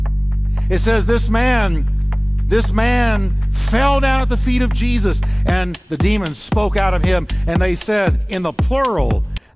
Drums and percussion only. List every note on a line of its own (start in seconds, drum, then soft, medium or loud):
0.06 closed hi-hat medium
0.31 cabasa medium
0.44 cabasa soft
0.57 closed hi-hat medium
0.83 cabasa medium
0.96 cabasa soft
1.09 closed hi-hat medium
1.22 cabasa soft
1.35 cabasa medium
1.48 cabasa soft
1.61 closed hi-hat medium
1.87 cabasa medium
2.00 cabasa soft
2.12 closed hi-hat medium
2.38 cabasa medium
2.51 cabasa soft
2.64 closed hi-hat medium
2.90 cabasa medium
3.03 cabasa soft
3.16 closed hi-hat medium
3.29 cabasa soft
3.42 cabasa medium
3.55 cabasa soft
3.68 closed hi-hat medium
3.81 cabasa soft
3.93 cabasa medium
4.06 cabasa soft
4.19 closed hi-hat medium
4.32 cabasa soft
4.45 cabasa medium
4.58 cabasa soft
4.71 closed hi-hat medium
4.97 cabasa medium
5.10 cabasa soft
5.23 closed hi-hat medium
5.36 cabasa soft
5.49 kick loud
5.74 closed hi-hat medium
6.00 kick loud
6.26 closed hi-hat medium
6.52 kick loud
6.78 closed hi-hat medium
7.04 kick loud
7.30 closed hi-hat medium
7.55 kick loud
7.81 closed hi-hat medium
8.07 kick loud
8.33 closed hi-hat medium
8.59 kick loud
8.85 closed hi-hat medium
9.11 kick loud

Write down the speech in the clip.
It says this man this man fell down at the feet of Jesus, and the demons spoke out of him, and they said, in the plural,